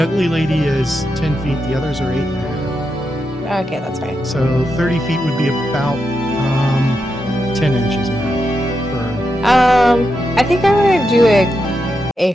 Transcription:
Already playing: felt piano B1 G2 C#4 E4 C#5, double bass section B1, harp B2 C#4 E4 C#5, french horn section E3 C#4, viola section G3 E4, violin section E4 E5
0.02 cello section G3, felt piano C#4, violin section G5
0.50 viola section E3 E4, felt piano C#4 E4 C#5, violin section G4 C#5
0.98 felt piano G2, viola section E3
1.29 harp B2
1.33 harp A3
1.38 harp F#4
1.42 felt piano B1, harp D5
1.47 french horn section F#3 D4, viola section F#3 D4, cello section F#3, violin section A4 D5 F#5
1.94 felt piano F#2, violin section D5
2.42 cello section D3, felt piano A3 F#4 D5, viola section D4, violin section B4 D5 F#5
2.91 felt piano A3, viola section E4
3.40 viola section F#3 F#4, felt piano A3 F#4 D5, violin section A4 F#5
3.88 felt piano F#2, viola section A4
4.20 harp B2
4.25 harp B3
4.29 harp G4
4.34 felt piano B1, french horn section G3 E4, viola section G3 G4, harp E5, violin section E5
4.38 double bass section B1, cello section E3, violin section B4 E5
4.87 felt piano B2, cello section B3, violin section B5
5.35 felt piano B3 G4 E5, viola section G4, violin section B4 G5
5.82 cello section A3, felt piano B3, viola section E4, violin section A5
6.30 viola section G3, felt piano B3 G4 E5, violin section C#5
6.78 felt piano B2, viola section E3
7.08 harp B2
7.13 harp B3
7.17 harp G4
7.21 harp D4
7.26 felt piano B1, cello section G3, viola section B3 G4, french horn section D4, violin section B4 G5
7.74 felt piano B2, violin section D5
8.21 cello section E3, felt piano B3 D4 G4, viola section G4, violin section C#5 E5
8.69 felt piano B3, violin section B4
9.16 viola section G3 G4, felt piano B3 G4 D5, violin section B4 D5
9.64 felt piano B2
9.96 harp B2
10.01 harp C#4
10.05 harp G4
10.10 double bass section B1, french horn section E3 C#4, viola section E4, harp E5
10.14 felt piano B1, cello section E3, violin section E4 C#5 E5
10.40 viola section C#4, violin section G4 E5
10.64 felt piano G2, cello section A3, viola section E4, violin section E4 C#5 A5
10.89 viola section C#4, violin section G4 E5
11.14 double bass section B1, felt piano C#4 G4 E5, viola section E4, violin section E4 C#5
11.38 viola section C#4, violin section G4 E5
11.62 cello section G3, felt piano C#4, viola section E4, violin section E4 C#5 G5
11.86 viola section C#4, violin section G4 E5

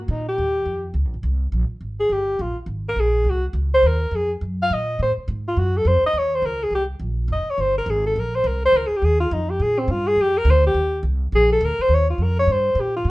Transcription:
0.00 alto saxophone A#3
0.08 upright bass A#2, alto saxophone D#4
0.28 alto saxophone G4
0.38 upright bass D#2
0.66 upright bass F2
0.94 upright bass C#2
1.05 upright bass A#1
1.14 upright bass G1
1.23 upright bass C2
1.52 upright bass A#1
1.70 muted upright bass stroke
1.81 upright bass G#1
2.00 alto saxophone G#4
2.09 upright bass G1, alto saxophone G4
2.39 upright bass A#1, alto saxophone F4
2.56 muted upright bass stroke
2.66 upright bass G#1
2.89 alto saxophone A#4
2.96 upright bass A#1, alto saxophone G#4
3.24 upright bass C2
3.30 alto saxophone F#4
3.53 upright bass C#2
3.74 alto saxophone C5
3.83 upright bass D#2
3.87 alto saxophone A#4
4.11 upright bass F2
4.15 alto saxophone G#4
4.41 upright bass F#2
4.62 alto saxophone F5
4.70 upright bass A#2, alto saxophone D#5
4.99 upright bass A2, alto saxophone C5
5.17 muted upright bass stroke
5.28 upright bass G#2
5.48 alto saxophone F4
5.57 upright bass F#2, alto saxophone F#4
5.77 alto saxophone A4
5.85 upright bass F2, alto saxophone C5
6.02 alto saxophone D#5, muted upright bass stroke
6.13 upright bass D#2
6.18 alto saxophone C#5
6.35 alto saxophone C5
6.42 upright bass C#2, alto saxophone A#4
6.63 alto saxophone G#4
6.71 upright bass C2
6.75 alto saxophone G4
7.00 upright bass A#1
7.28 upright bass F1
7.32 alto saxophone D#5
7.46 muted upright bass stroke
7.50 alto saxophone C#5
7.58 upright bass G1, alto saxophone C5
7.78 alto saxophone A#4
7.86 upright bass G#1
7.90 alto saxophone G#4
8.06 alto saxophone A4
8.16 upright bass A#1, alto saxophone A#4
8.35 alto saxophone C5
8.44 upright bass C2, alto saxophone A#4
8.66 alto saxophone C5
8.72 upright bass C#2
8.77 alto saxophone A#4
8.87 alto saxophone G#4, muted upright bass stroke
8.97 alto saxophone G4
9.02 upright bass D#2, alto saxophone G#4
9.20 alto saxophone F4
9.31 upright bass F2, alto saxophone D#4
9.50 alto saxophone G4
9.60 upright bass A#2, alto saxophone G#4
9.78 alto saxophone C4
9.88 upright bass G2, alto saxophone F4
10.07 alto saxophone G#4
10.16 upright bass F2
10.21 alto saxophone G4
10.38 alto saxophone A#4
10.45 upright bass D2
10.51 alto saxophone C5
10.66 alto saxophone G4
10.74 upright bass D#2
11.03 upright bass C2
11.32 upright bass A#1, alto saxophone G#4
11.52 alto saxophone A4
11.61 upright bass D2, alto saxophone A#4
11.79 alto saxophone C5, muted upright bass stroke
11.89 upright bass D#2
11.94 alto saxophone C#5
12.10 alto saxophone F4
12.18 upright bass F2
12.23 alto saxophone A#4
12.39 alto saxophone C#5
12.47 upright bass G2
12.52 alto saxophone C5
12.75 upright bass A#2
12.80 alto saxophone G4
12.96 alto saxophone F4
13.05 upright bass G#2

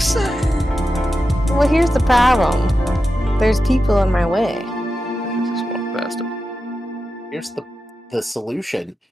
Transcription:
Already playing: sub bass A1, ambient pad F3 E5 C6
0.06 tine electric piano C4 D4 E4 F4 A4, closed hi-hat
0.24 tine electric piano C4 D4 E4 F4 A4, closed hi-hat
0.41 sub bass D1, tine electric piano C4 D4 E4 F4 A4, ambient pad D5, kick, closed hi-hat
0.52 closed hi-hat
0.60 kick, closed hi-hat
0.67 tine electric piano C4 D4 E4 F4 A4
0.78 closed hi-hat
0.87 closed hi-hat
0.93 tine electric piano C4 D4 E4 F4 A4, closed hi-hat
1.04 closed hi-hat
1.13 closed hi-hat
1.21 sub bass A1
1.30 kick, closed hi-hat
1.45 tine electric piano C4 D4 E4 F4 A4, closed hi-hat
1.63 tine electric piano C4 D4 E4 F4 A4, closed hi-hat
1.80 tine electric piano C4 D4 E4 F4 A4, closed hi-hat
1.91 closed hi-hat
1.99 sub bass D1, kick, closed hi-hat
2.06 tine electric piano C4 D4 E4 F4 A4
2.17 closed hi-hat
2.26 closed hi-hat
2.33 tine electric piano C4 D4 E4 F4 A4, closed hi-hat
2.43 closed hi-hat
2.52 sub bass A1, closed hi-hat
2.68 tine electric piano C4 D4 E4 F4 A4, kick, closed hi-hat
2.76 tine electric piano C4 D4 E4 F4 C5
2.85 sub bass F1, tine electric piano C4 D4 E4 F4 A4, closed hi-hat
2.95 kick
3.04 closed hi-hat
3.16 tine electric piano A#3 D4
3.22 sub bass G1, ambient pad A#3 F4 A5, tine electric piano F4 G4
3.27 tine electric piano A4

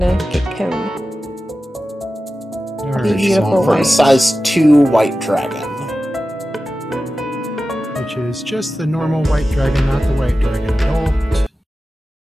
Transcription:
Already playing: grand piano B2 B3 D#4 A#4 C#5 D#5, ambient pad D#4 A#4
0.07 log drum bass D#2, grand piano B2 B3 D#4 A#4 D#5, shaker
0.19 grand piano A#5, cross-stick, snare, shaker
0.34 log drum bass B1, snare, shaker
0.46 grand piano F#4 C#5 F#5 A#5
0.60 grand piano D#5 B5
0.72 grand piano A4 F5 C#6
0.86 grand piano C#5 A#5
0.95 ambient pad A2 A3 C#4 B4, grand piano A3 E4 G#4, shaker
1.00 grand piano B4 C#5
1.12 shaker
1.23 grand piano A4, shaker
1.37 shaker
1.49 grand piano B4, shaker
1.63 shaker
1.75 grand piano C#5, shaker
1.89 shaker
2.01 grand piano E5, shaker
2.15 shaker
2.27 shaker
2.41 shaker
2.52 grand piano E4, shaker
2.67 shaker
2.78 grand piano A4, shaker
2.93 shaker
3.02 grand piano A3 E4 G#4, shaker
3.06 grand piano B4 E5
3.19 shaker
3.30 grand piano A4, shaker
3.45 shaker
3.56 grand piano B4, shaker
3.70 shaker
3.81 grand piano C#5, shaker
3.96 shaker
4.07 grand piano A3 E4 G#4 B4 C#5 E5, shaker
4.22 shaker
4.33 shaker
4.48 shaker
4.59 grand piano E4, shaker
4.74 shaker
4.83 grand piano C3 C4 E4 G4, ambient pad C3 D4 E4, shaker
4.87 grand piano B4 C5
4.95 grand piano D5
5.00 shaker
5.11 swell, shaker
5.26 shaker
5.37 grand piano A4, shaker
5.51 cross-stick, shaker
5.63 grand piano B4, shaker
5.77 shaker
5.88 grand piano C5, shaker
6.03 shaker
6.14 grand piano E5, shaker
6.29 shaker
6.40 shaker
6.54 cross-stick, shaker
6.66 grand piano A4, shaker
6.81 shaker
6.90 grand piano B2 B3 D4 B4, ambient pad B2 B3 C#4 D#4, cross-stick, shaker
6.94 grand piano B4 C#5
6.99 grand piano D#4
7.06 shaker
7.18 grand piano B4, shaker
7.32 shaker
7.44 shaker
7.58 grand piano A#4, cross-stick, shaker
7.69 grand piano C#5, shaker
7.84 shaker
7.95 grand piano D#5, shaker
8.10 shaker
8.98 grand piano B2 B3 D#4 A#4 C#5
9.24 log drum bass A1, grand piano A3 E4 G#4 B4 C#5, kick, crash, impact, shaker
9.40 shaker
9.51 log drum bass A1, shaker
9.64 grand piano A3 E4 G#4 B4 C#5, cross-stick, shaker
9.77 kick, clap, shaker
9.90 grand piano A3 E4 G#4 B4 D#5, shaker
9.99 log drum bass A1, grand piano E5, shaker
10.17 shaker
10.29 log drum bass G#1, kick, shaker
10.42 grand piano A3 E4 G#4 B4 C#5, shaker
10.54 shaker
10.69 log drum bass A1, cross-stick, shaker
10.79 grand piano A3 E4 G#4 B4 E5, kick, clap, shaker
10.95 shaker
11.06 log drum bass B1, kick, cross-stick, shaker
11.20 shaker
11.31 log drum bass A1, grand piano A3 E4 G#4 B4 C#5, kick, shaker

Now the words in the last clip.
to get cone. All right. beautiful going for a size two white dragon. which is just the normal white dragon, not the white dragon adult.